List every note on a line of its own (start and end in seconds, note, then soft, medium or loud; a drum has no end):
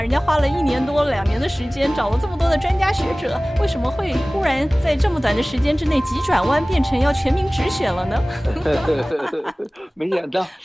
0.10 0.32 F1 loud
0.10 0.30 D4 medium
0.10 0.30 G#4 medium
0.10 0.31 C5 loud
0.10 0.25 F5 loud
0.10 kick medium
0.10 closed hi-hat medium
0.10 tambourine soft
0.10 muted conga medium
0.10 low conga medium
0.28 0.42 A5 loud
0.39 0.61 C2 medium
0.39 0.59 D4 medium
0.39 0.59 G#4 medium
0.39 0.59 C5 medium
0.39 0.71 G#5 loud
0.39 kick loud
0.39 closed hi-hat medium
0.39 tambourine medium
0.39 muted conga soft
0.54 0.68 D4 medium
0.54 0.68 F4 medium
0.67 0.79 D2 medium
0.67 0.88 D4 medium
0.67 0.79 F4 medium
0.67 0.82 G4 loud
0.67 0.80 G#4 medium
0.67 0.88 G#4 medium
0.67 0.88 C5 medium
0.67 0.80 D5 loud
0.67 snare loud
0.67 clap medium
0.67 closed hi-hat loud
0.67 tambourine medium
0.67 high conga medium
0.72 0.85 F5 medium
0.82 1.24 F4 medium
0.82 1.24 G#4 medium
0.82 1.11 D5 medium
0.97 1.08 F1 medium
0.97 1.17 D4 medium
0.97 1.17 G#4 medium
0.97 1.17 A#4 medium
0.97 closed hi-hat medium
0.97 tambourine medium
0.97 high conga medium
1.11 1.22 G1 medium
1.26 1.58 F1 medium
1.26 1.46 C4 medium
1.26 1.46 F4 medium
1.26 1.46 A4 loud
1.26 1.46 C5 loud
1.26 1.86 F5 medium
1.26 kick loud
1.26 crash loud
1.26 tambourine soft
1.55 1.74 C4 medium
1.55 1.74 F4 medium
1.55 1.75 A4 medium
1.55 1.75 C5 medium
1.55 ride medium
1.55 tambourine soft
1.55 muted conga soft
1.70 2.13 A1 loud
1.83 2.03 C4 medium
1.83 1.95 F4 medium
1.83 2.03 F4 medium
1.83 2.03 A4 medium
1.83 1.95 A4 medium
1.83 2.03 C5 medium
1.83 1.95 C5 medium
1.83 2.38 A5 loud
1.83 snare loud
1.83 clap medium
1.83 ride medium
1.83 tambourine loud
1.83 high conga medium
2.12 2.34 F1 medium
2.12 2.32 C4 medium
2.12 2.32 F4 medium
2.12 2.32 A4 medium
2.12 2.32 C5 medium
2.12 kick loud
2.12 ride medium
2.12 tambourine medium
2.41 2.62 G1 loud
2.41 2.60 C4 loud
2.41 2.60 F4 medium
2.41 2.60 A4 medium
2.41 2.60 C5 loud
2.41 3.02 G5 loud
2.41 kick loud
2.41 ride medium
2.41 tambourine medium
2.41 muted conga medium
2.70 3.02 F1 loud
2.70 2.89 C4 medium
2.70 2.89 F4 medium
2.70 2.89 A4 medium
2.70 2.89 D5 medium
2.70 kick loud
2.70 ride medium
2.70 tambourine medium
2.70 low conga medium
2.85 snare soft
2.98 3.17 C4 medium
2.98 3.17 F4 medium
2.98 3.10 F4 medium
2.98 3.18 A4 medium
2.98 3.12 A4 medium
2.98 3.10 A4 medium
2.98 3.12 C5 medium
2.98 3.11 C5 medium
2.98 3.18 D5 medium
2.98 3.29 F5 medium
2.98 snare loud
2.98 clap medium
2.98 ride loud
2.98 tambourine medium
2.98 high conga medium
3.13 3.27 F4 medium
3.13 3.27 A4 medium
3.27 3.38 E1 medium
3.27 3.46 C4 medium
3.27 3.41 E4 medium
3.27 3.46 F4 medium
3.27 3.41 G4 medium
3.27 3.46 A4 medium
3.27 3.46 C5 medium
3.27 4.40 E5 medium
3.27 ride medium
3.27 tambourine medium
3.27 high conga medium
3.41 3.57 A#1 medium
3.41 3.69 D4 medium
3.41 3.69 F4 medium
3.56 3.88 C2 loud
3.56 3.75 D4 loud
3.56 3.75 E4 loud
3.56 3.75 G4 medium
3.56 3.75 C5 loud
3.56 kick loud
3.56 ride medium
3.56 tambourine soft
3.85 4.04 D4 medium
3.85 4.04 E4 medium
3.85 4.04 G4 medium
3.85 4.04 C5 medium
3.85 kick medium
3.85 ride medium
3.85 tambourine soft
3.85 muted conga medium
3.99 4.10 E2 loud
4.13 4.45 C2 medium
4.13 4.24 D4 medium
4.13 4.33 D4 loud
4.13 4.33 E4 medium
4.13 4.25 E4 medium
4.13 4.33 G4 medium
4.13 4.33 C5 loud
4.13 4.25 C5 medium
4.13 snare loud
4.13 clap loud
4.13 ride medium
4.13 tambourine loud
4.13 high conga medium
4.42 4.62 D4 loud
4.42 4.62 E4 medium
4.42 4.62 G4 medium
4.42 4.62 C5 loud
4.42 ride medium
4.42 tambourine medium
4.56 4.67 D2 medium
4.71 4.92 C2 loud
4.71 4.90 D4 loud
4.71 4.90 E4 loud
4.71 4.90 G4 loud
4.71 4.90 A#4 loud
4.71 kick loud
4.71 ride medium
4.71 tambourine medium
4.71 muted conga medium
4.99 5.32 A#1 loud
4.99 5.19 D4 medium
4.99 5.19 E4 medium
4.99 5.19 G4 medium
4.99 5.19 C5 loud
4.99 kick loud
4.99 ride medium
4.99 tambourine medium
4.99 muted conga soft
5.27 5.39 D4 medium
5.27 5.48 D4 loud
5.27 5.40 E4 medium
5.27 5.48 E4 medium
5.27 5.48 G4 medium
5.27 5.48 A4 loud
5.27 5.40 C5 medium
5.27 snare loud
5.27 clap medium
5.27 ride medium
5.27 tambourine medium
5.27 high conga medium
5.57 5.68 C2 loud
5.57 5.76 D4 medium
5.57 5.76 E4 medium
5.57 5.77 G4 medium
5.57 5.77 C5 medium
5.57 kick loud
5.57 open hi-hat soft
5.57 ride medium
5.57 tambourine medium
5.57 high conga medium
5.71 5.86 G1 loud
5.86 6.18 F1 loud
5.86 6.05 C4 loud
5.86 6.05 F4 medium
5.86 6.05 A4 medium
5.86 6.05 C5 loud
5.86 6.46 C6 loud
5.86 kick loud
5.86 hi-hat pedal medium
5.86 ride medium
5.86 tambourine soft
6.15 6.34 C4 medium
6.15 6.34 F4 medium
6.15 6.34 A4 medium
6.15 6.34 C5 medium
6.15 ride medium
6.15 tambourine soft
6.15 muted conga medium
6.29 6.40 A1 medium
6.29 snare soft
6.43 6.76 F1 loud
6.43 6.63 C4 medium
6.43 6.54 F4 medium
6.43 6.63 F4 medium
6.43 6.55 A4 medium
6.43 6.63 A4 medium
6.43 6.55 C5 loud
6.43 6.63 D5 medium
6.43 6.74 A5 loud
6.43 snare loud
6.43 clap loud
6.43 ride medium
6.43 tambourine loud
6.43 high conga medium
6.72 6.91 C4 medium
6.72 6.91 F4 medium
6.72 6.91 A4 medium
6.72 6.92 D5 medium
6.72 7.84 G5 loud
6.72 kick medium
6.72 ride medium
6.72 tambourine medium
6.87 6.97 G1 loud
7.01 7.23 F1 loud
7.01 7.20 C4 loud
7.01 7.20 F4 medium
7.01 7.20 A4 medium
7.01 7.20 C5 loud
7.01 kick loud
7.01 ride medium
7.01 tambourine medium
7.01 muted conga medium
7.29 7.62 E1 loud
7.29 7.49 C4 medium
7.29 7.49 F4 medium
7.29 7.49 A4 medium
7.29 7.49 C5 medium
7.29 kick loud
7.29 ride medium
7.29 tambourine medium
7.29 muted conga soft
7.29 low conga medium
7.45 snare soft
7.58 7.78 C4 loud
7.58 7.70 F4 medium
7.58 7.78 F4 medium
7.58 7.78 A4 medium
7.58 7.72 A4 medium
7.58 7.70 A4 medium
7.58 7.73 C5 medium
7.58 7.78 C5 loud
7.58 7.71 C5 loud
7.58 snare loud
7.58 clap medium
7.58 ride loud
7.58 tambourine medium
7.58 high conga medium
7.74 7.88 F4 medium
7.74 7.87 A4 medium
7.87 7.98 F1 medium
7.87 8.07 C4 medium
7.87 8.02 E4 medium
7.87 8.07 F4 medium
7.87 8.01 G4 medium
7.87 8.07 A4 medium
7.87 8.07 C5 medium
7.87 9.12 F5 medium
7.87 ride medium
7.87 tambourine medium
7.87 high conga medium
8.02 8.13 A1 medium
8.02 8.30 D4 medium
8.02 8.29 F4 medium
8.16 8.48 A#1 loud
8.16 8.35 D4 loud
8.16 8.35 F4 loud
8.16 8.35 A#4 loud
8.16 8.35 C5 loud
8.16 kick loud
8.16 ride medium
8.44 8.64 D4 medium
8.44 8.64 F4 medium
8.44 8.64 A#4 medium
8.44 8.64 C5 medium
8.44 kick loud
8.44 ride soft
8.44 tambourine soft
8.44 muted conga medium
8.59 8.70 D2 medium
8.59 snare soft
8.73 9.05 A#1 loud
8.73 8.93 D4 loud
8.73 8.85 D4 medium
8.73 8.93 F4 medium
8.73 8.85 F4 loud
8.73 8.93 A#4 medium
8.73 8.93 C5 loud
8.73 8.86 C5 loud
8.73 snare loud
8.73 clap loud
8.73 ride medium
8.73 tambourine loud
8.73 high conga medium
9.02 9.12 D4 loud
9.02 9.12 F4 medium
9.02 9.12 A#4 medium
9.02 9.12 D5 loud
9.02 ride medium
9.02 tambourine medium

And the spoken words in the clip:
人家花了一年多两年的时间，找了这么多的专家学者，为什么会忽然在这么短的时间之内急转弯，变成要全民直选了呢？没想到